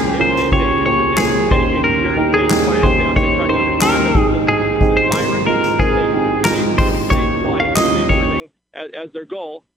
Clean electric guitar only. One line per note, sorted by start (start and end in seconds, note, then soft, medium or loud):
0.00 0.05 G#4 medium
0.05 0.16 G4 medium
0.21 0.52 C5 medium
0.53 0.85 C#5 medium
0.86 1.19 C#5 medium
1.17 1.52 G#4 medium
1.52 1.84 C5 medium
1.84 2.30 A#4 medium
2.34 2.85 G#4 medium
2.83 3.14 C5 medium
3.16 3.47 C#5 loud
3.49 3.82 C5 medium
3.82 4.28 A#4 medium
4.48 4.99 G#4 medium
4.97 5.43 C5 loud
5.47 5.81 A#4 medium
5.79 6.41 G#4 loud
6.45 6.54 A#4 medium
6.78 6.87 C5 medium
7.10 7.60 C#5 medium
7.60 7.75 F5 loud
7.76 8.07 D#5 medium
8.09 8.40 C#5 medium